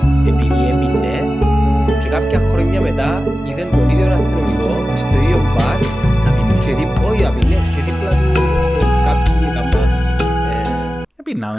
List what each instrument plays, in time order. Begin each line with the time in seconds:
Already playing: string section E6
0.02 fingered electric bass C#2, grand piano C#3, string section A3 F#5
0.27 grand piano A3
0.50 grand piano C#4, nylon-string guitar F#4
0.73 grand piano C#3
0.94 grand piano A3
1.18 grand piano C#3
1.41 fingered electric bass C#2, grand piano A3, nylon-string guitar G#4
1.65 grand piano C#4
1.88 grand piano A3, nylon-string guitar A4, string section E5
2.11 grand piano C#4
2.33 fingered electric bass F#1, grand piano A3
2.56 grand piano C#3
2.80 grand piano A3
3.04 grand piano C#3
3.27 grand piano A3
3.49 grand piano C#4
3.72 fingered electric bass B1, grand piano B2, nylon-string guitar D4, string section B4 A5 D6
3.97 grand piano F#3
4.19 grand piano A3
4.42 grand piano B2
4.65 grand piano F#3
4.88 grand piano B2
5.11 fingered electric bass F#1, grand piano F#3
5.35 grand piano A3
5.58 grand piano F#3, snare
5.81 grand piano A3, snare
6.03 fingered electric bass A1, grand piano F#3, high tom
6.26 grand piano B2, high tom
6.49 grand piano F#3, mid tom
6.73 grand piano B2
6.96 grand piano F#3, floor tom
7.19 grand piano A3, floor tom
7.41 fingered electric bass E2, grand piano E3, string section F#5 G#5 E6, kick, crash
7.66 closed hi-hat
7.87 grand piano B3, closed hi-hat
8.11 fingered electric bass C#2, closed hi-hat
8.34 grand piano E3, nylon-string guitar B4, cross-stick, closed hi-hat
8.80 fingered electric bass B1, grand piano B3, nylon-string guitar G#4, closed hi-hat
9.26 grand piano E3, string section F#6, kick, closed hi-hat
9.72 fingered electric bass B1, grand piano B3, nylon-string guitar A4, kick, closed hi-hat
10.19 grand piano E3, nylon-string guitar G#4, cross-stick, closed hi-hat
10.65 grand piano B3, closed hi-hat